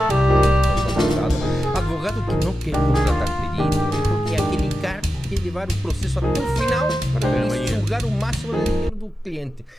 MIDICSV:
0, 0, Header, 1, 7, 480
1, 0, Start_track
1, 0, Tempo, 329308
1, 146, Time_signature, 4, 2, 24, 8
1, 12967, End_track
2, 0, Start_track
2, 0, Title_t, "Trumpet"
2, 0, Program_c, 0, 56
2, 0, Note_on_c, 0, 69, 88
2, 152, Note_on_c, 0, 67, 89
2, 174, Note_off_c, 0, 69, 0
2, 1587, Note_off_c, 0, 67, 0
2, 2376, Note_on_c, 0, 68, 80
2, 2591, Note_on_c, 0, 65, 67
2, 2613, Note_off_c, 0, 68, 0
2, 3342, Note_off_c, 0, 65, 0
2, 4281, Note_on_c, 0, 68, 100
2, 4505, Note_on_c, 0, 65, 83
2, 4527, Note_off_c, 0, 68, 0
2, 5259, Note_off_c, 0, 65, 0
2, 5453, Note_on_c, 0, 67, 78
2, 5707, Note_off_c, 0, 67, 0
2, 5715, Note_on_c, 0, 68, 85
2, 6334, Note_off_c, 0, 68, 0
2, 9305, Note_on_c, 0, 70, 76
2, 9560, Note_off_c, 0, 70, 0
2, 9605, Note_on_c, 0, 72, 95
2, 10201, Note_off_c, 0, 72, 0
2, 12967, End_track
3, 0, Start_track
3, 0, Title_t, "Grand piano"
3, 0, Program_c, 1, 0
3, 414, Note_on_c, 1, 53, 70
3, 426, Note_on_c, 1, 58, 70
3, 436, Note_on_c, 1, 63, 63
3, 436, Note_on_c, 1, 67, 85
3, 593, Note_off_c, 1, 53, 0
3, 599, Note_off_c, 1, 58, 0
3, 604, Note_off_c, 1, 63, 0
3, 604, Note_off_c, 1, 67, 0
3, 1396, Note_on_c, 1, 57, 68
3, 1399, Note_on_c, 1, 51, 74
3, 1407, Note_on_c, 1, 62, 60
3, 1418, Note_on_c, 1, 65, 86
3, 2025, Note_off_c, 1, 57, 0
3, 2026, Note_off_c, 1, 51, 0
3, 2030, Note_off_c, 1, 62, 0
3, 2036, Note_off_c, 1, 65, 0
3, 2054, Note_on_c, 1, 53, 56
3, 2067, Note_on_c, 1, 63, 61
3, 2068, Note_on_c, 1, 58, 56
3, 2082, Note_on_c, 1, 68, 67
3, 2324, Note_off_c, 1, 53, 0
3, 2331, Note_off_c, 1, 63, 0
3, 2332, Note_off_c, 1, 58, 0
3, 2338, Note_off_c, 1, 68, 0
3, 3313, Note_on_c, 1, 53, 62
3, 3318, Note_on_c, 1, 58, 55
3, 3325, Note_on_c, 1, 63, 61
3, 3335, Note_on_c, 1, 68, 71
3, 3481, Note_off_c, 1, 53, 0
3, 3484, Note_off_c, 1, 58, 0
3, 3487, Note_off_c, 1, 63, 0
3, 3492, Note_off_c, 1, 68, 0
3, 3970, Note_on_c, 1, 51, 69
3, 3982, Note_on_c, 1, 56, 64
3, 3987, Note_on_c, 1, 62, 69
3, 3995, Note_on_c, 1, 67, 74
3, 4692, Note_off_c, 1, 51, 0
3, 4698, Note_off_c, 1, 56, 0
3, 4701, Note_off_c, 1, 62, 0
3, 4705, Note_off_c, 1, 67, 0
3, 5220, Note_on_c, 1, 51, 70
3, 5221, Note_on_c, 1, 56, 59
3, 5240, Note_on_c, 1, 62, 59
3, 5241, Note_on_c, 1, 67, 76
3, 5856, Note_off_c, 1, 51, 0
3, 5856, Note_off_c, 1, 56, 0
3, 5866, Note_off_c, 1, 62, 0
3, 5867, Note_off_c, 1, 67, 0
3, 6376, Note_on_c, 1, 51, 62
3, 6382, Note_on_c, 1, 56, 61
3, 6387, Note_on_c, 1, 62, 59
3, 6391, Note_on_c, 1, 67, 73
3, 7095, Note_off_c, 1, 51, 0
3, 7098, Note_off_c, 1, 56, 0
3, 7101, Note_off_c, 1, 62, 0
3, 7103, Note_off_c, 1, 67, 0
3, 9063, Note_on_c, 1, 53, 68
3, 9072, Note_on_c, 1, 58, 62
3, 9078, Note_on_c, 1, 63, 63
3, 9095, Note_on_c, 1, 68, 70
3, 9236, Note_off_c, 1, 53, 0
3, 9241, Note_off_c, 1, 58, 0
3, 9244, Note_off_c, 1, 63, 0
3, 9252, Note_off_c, 1, 68, 0
3, 10528, Note_on_c, 1, 56, 78
3, 10541, Note_on_c, 1, 62, 63
3, 10545, Note_on_c, 1, 67, 69
3, 10559, Note_on_c, 1, 72, 82
3, 11151, Note_off_c, 1, 56, 0
3, 11158, Note_off_c, 1, 62, 0
3, 11160, Note_off_c, 1, 67, 0
3, 11167, Note_off_c, 1, 72, 0
3, 12423, Note_on_c, 1, 53, 67
3, 12428, Note_on_c, 1, 58, 60
3, 12436, Note_on_c, 1, 63, 57
3, 12441, Note_on_c, 1, 68, 77
3, 12967, Note_off_c, 1, 53, 0
3, 12967, Note_off_c, 1, 58, 0
3, 12967, Note_off_c, 1, 63, 0
3, 12967, Note_off_c, 1, 68, 0
3, 12967, End_track
4, 0, Start_track
4, 0, Title_t, "Tenor saxophone"
4, 0, Program_c, 2, 66
4, 0, Note_on_c, 2, 57, 80
4, 139, Note_on_c, 2, 55, 79
4, 161, Note_off_c, 2, 57, 0
4, 1580, Note_off_c, 2, 55, 0
4, 12967, End_track
5, 0, Start_track
5, 0, Title_t, "Upright bass"
5, 0, Program_c, 3, 32
5, 135, Note_on_c, 3, 36, 104
5, 1051, Note_off_c, 3, 36, 0
5, 1092, Note_on_c, 3, 34, 88
5, 2009, Note_off_c, 3, 34, 0
5, 2066, Note_on_c, 3, 29, 85
5, 2530, Note_off_c, 3, 29, 0
5, 2540, Note_on_c, 3, 31, 69
5, 2816, Note_off_c, 3, 31, 0
5, 3025, Note_on_c, 3, 32, 77
5, 3489, Note_off_c, 3, 32, 0
5, 3496, Note_on_c, 3, 34, 86
5, 3957, Note_off_c, 3, 34, 0
5, 3966, Note_on_c, 3, 36, 83
5, 4439, Note_off_c, 3, 36, 0
5, 4455, Note_on_c, 3, 38, 78
5, 4924, Note_off_c, 3, 38, 0
5, 4936, Note_on_c, 3, 39, 81
5, 5404, Note_off_c, 3, 39, 0
5, 5411, Note_on_c, 3, 43, 91
5, 5881, Note_off_c, 3, 43, 0
5, 5896, Note_on_c, 3, 44, 94
5, 6357, Note_off_c, 3, 44, 0
5, 6366, Note_on_c, 3, 41, 80
5, 6550, Note_off_c, 3, 41, 0
5, 6550, Note_on_c, 3, 39, 60
5, 6694, Note_off_c, 3, 39, 0
5, 6703, Note_on_c, 3, 36, 63
5, 6842, Note_off_c, 3, 36, 0
5, 6851, Note_on_c, 3, 43, 82
5, 7131, Note_off_c, 3, 43, 0
5, 7331, Note_on_c, 3, 39, 92
5, 7491, Note_off_c, 3, 39, 0
5, 7491, Note_on_c, 3, 36, 55
5, 7647, Note_off_c, 3, 36, 0
5, 7656, Note_on_c, 3, 32, 70
5, 7800, Note_off_c, 3, 32, 0
5, 7809, Note_on_c, 3, 41, 87
5, 8281, Note_off_c, 3, 41, 0
5, 8287, Note_on_c, 3, 43, 82
5, 8756, Note_off_c, 3, 43, 0
5, 8765, Note_on_c, 3, 36, 83
5, 9239, Note_off_c, 3, 36, 0
5, 9263, Note_on_c, 3, 38, 95
5, 9420, Note_off_c, 3, 38, 0
5, 9420, Note_on_c, 3, 36, 61
5, 9572, Note_off_c, 3, 36, 0
5, 9581, Note_on_c, 3, 32, 64
5, 9730, Note_off_c, 3, 32, 0
5, 9751, Note_on_c, 3, 39, 85
5, 10213, Note_off_c, 3, 39, 0
5, 10229, Note_on_c, 3, 36, 81
5, 10692, Note_off_c, 3, 36, 0
5, 10713, Note_on_c, 3, 34, 85
5, 11174, Note_off_c, 3, 34, 0
5, 11185, Note_on_c, 3, 32, 90
5, 11650, Note_off_c, 3, 32, 0
5, 11661, Note_on_c, 3, 36, 91
5, 12123, Note_off_c, 3, 36, 0
5, 12131, Note_on_c, 3, 39, 92
5, 12603, Note_off_c, 3, 39, 0
5, 12610, Note_on_c, 3, 41, 79
5, 12967, Note_off_c, 3, 41, 0
5, 12967, End_track
6, 0, Start_track
6, 0, Title_t, "Muted upright bass strokes"
6, 2853, Note_on_c, 9, 29, 41
6, 2999, Note_off_c, 9, 29, 0
6, 7140, Note_on_c, 9, 29, 42
6, 7286, Note_off_c, 9, 29, 0
6, 12967, End_track
7, 0, Start_track
7, 0, Title_t, "Drums"
7, 147, Note_on_c, 9, 51, 68
7, 293, Note_off_c, 9, 51, 0
7, 629, Note_on_c, 9, 44, 64
7, 629, Note_on_c, 9, 51, 71
7, 775, Note_off_c, 9, 44, 0
7, 775, Note_off_c, 9, 51, 0
7, 924, Note_on_c, 9, 51, 73
7, 1069, Note_off_c, 9, 51, 0
7, 1108, Note_on_c, 9, 38, 51
7, 1253, Note_off_c, 9, 38, 0
7, 1277, Note_on_c, 9, 38, 62
7, 1423, Note_off_c, 9, 38, 0
7, 1441, Note_on_c, 9, 38, 91
7, 1587, Note_off_c, 9, 38, 0
7, 1594, Note_on_c, 9, 44, 53
7, 1599, Note_on_c, 9, 38, 54
7, 1740, Note_off_c, 9, 44, 0
7, 1745, Note_off_c, 9, 38, 0
7, 1891, Note_on_c, 9, 36, 78
7, 1899, Note_on_c, 9, 49, 83
7, 2037, Note_off_c, 9, 36, 0
7, 2045, Note_off_c, 9, 49, 0
7, 2377, Note_on_c, 9, 51, 43
7, 2522, Note_off_c, 9, 51, 0
7, 2558, Note_on_c, 9, 44, 52
7, 2558, Note_on_c, 9, 51, 61
7, 2704, Note_off_c, 9, 44, 0
7, 2704, Note_off_c, 9, 51, 0
7, 3041, Note_on_c, 9, 51, 52
7, 3186, Note_off_c, 9, 51, 0
7, 3520, Note_on_c, 9, 44, 58
7, 3520, Note_on_c, 9, 51, 61
7, 3665, Note_off_c, 9, 44, 0
7, 3665, Note_off_c, 9, 51, 0
7, 3804, Note_on_c, 9, 51, 48
7, 3950, Note_off_c, 9, 51, 0
7, 3996, Note_on_c, 9, 51, 54
7, 4142, Note_off_c, 9, 51, 0
7, 4291, Note_on_c, 9, 38, 53
7, 4436, Note_off_c, 9, 38, 0
7, 4472, Note_on_c, 9, 44, 49
7, 4472, Note_on_c, 9, 51, 67
7, 4618, Note_off_c, 9, 44, 0
7, 4618, Note_off_c, 9, 51, 0
7, 4759, Note_on_c, 9, 51, 68
7, 4905, Note_off_c, 9, 51, 0
7, 5422, Note_on_c, 9, 44, 62
7, 5422, Note_on_c, 9, 51, 61
7, 5567, Note_off_c, 9, 44, 0
7, 5567, Note_off_c, 9, 51, 0
7, 5714, Note_on_c, 9, 51, 42
7, 5719, Note_on_c, 9, 38, 48
7, 5860, Note_off_c, 9, 51, 0
7, 5864, Note_off_c, 9, 38, 0
7, 5896, Note_on_c, 9, 51, 60
7, 6042, Note_off_c, 9, 51, 0
7, 6206, Note_on_c, 9, 38, 49
7, 6352, Note_off_c, 9, 38, 0
7, 6382, Note_on_c, 9, 44, 51
7, 6382, Note_on_c, 9, 51, 74
7, 6528, Note_off_c, 9, 44, 0
7, 6528, Note_off_c, 9, 51, 0
7, 6681, Note_on_c, 9, 36, 50
7, 6689, Note_on_c, 9, 51, 45
7, 6827, Note_off_c, 9, 36, 0
7, 6835, Note_off_c, 9, 51, 0
7, 6864, Note_on_c, 9, 51, 64
7, 7010, Note_off_c, 9, 51, 0
7, 7339, Note_on_c, 9, 44, 54
7, 7339, Note_on_c, 9, 51, 76
7, 7485, Note_off_c, 9, 44, 0
7, 7485, Note_off_c, 9, 51, 0
7, 7631, Note_on_c, 9, 51, 46
7, 7777, Note_off_c, 9, 51, 0
7, 7819, Note_on_c, 9, 51, 56
7, 7964, Note_off_c, 9, 51, 0
7, 8304, Note_on_c, 9, 44, 58
7, 8304, Note_on_c, 9, 51, 70
7, 8308, Note_on_c, 9, 38, 34
7, 8449, Note_off_c, 9, 44, 0
7, 8449, Note_off_c, 9, 51, 0
7, 8454, Note_off_c, 9, 38, 0
7, 8600, Note_on_c, 9, 36, 56
7, 8601, Note_on_c, 9, 51, 51
7, 8746, Note_off_c, 9, 36, 0
7, 8747, Note_off_c, 9, 51, 0
7, 8782, Note_on_c, 9, 51, 61
7, 8928, Note_off_c, 9, 51, 0
7, 9258, Note_on_c, 9, 44, 48
7, 9258, Note_on_c, 9, 51, 71
7, 9404, Note_off_c, 9, 44, 0
7, 9404, Note_off_c, 9, 51, 0
7, 9558, Note_on_c, 9, 51, 46
7, 9563, Note_on_c, 9, 38, 53
7, 9704, Note_off_c, 9, 51, 0
7, 9708, Note_off_c, 9, 38, 0
7, 9739, Note_on_c, 9, 51, 67
7, 9885, Note_off_c, 9, 51, 0
7, 10044, Note_on_c, 9, 38, 60
7, 10190, Note_off_c, 9, 38, 0
7, 10227, Note_on_c, 9, 44, 49
7, 10227, Note_on_c, 9, 51, 66
7, 10372, Note_off_c, 9, 44, 0
7, 10372, Note_off_c, 9, 51, 0
7, 10516, Note_on_c, 9, 51, 69
7, 10661, Note_off_c, 9, 51, 0
7, 11182, Note_on_c, 9, 44, 59
7, 11182, Note_on_c, 9, 51, 74
7, 11328, Note_off_c, 9, 44, 0
7, 11328, Note_off_c, 9, 51, 0
7, 11473, Note_on_c, 9, 51, 49
7, 11619, Note_off_c, 9, 51, 0
7, 11657, Note_on_c, 9, 51, 63
7, 11803, Note_off_c, 9, 51, 0
7, 11958, Note_on_c, 9, 51, 44
7, 12104, Note_off_c, 9, 51, 0
7, 12142, Note_on_c, 9, 44, 50
7, 12142, Note_on_c, 9, 51, 76
7, 12288, Note_off_c, 9, 44, 0
7, 12288, Note_off_c, 9, 51, 0
7, 12622, Note_on_c, 9, 51, 70
7, 12768, Note_off_c, 9, 51, 0
7, 12967, End_track
0, 0, End_of_file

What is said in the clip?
junto com os advogados. Advogado que não quer contratar perito é porque é aquele cara que quer levar o processo até o final Para e dinheiro. sugar o máximo de dinheiro do cliente.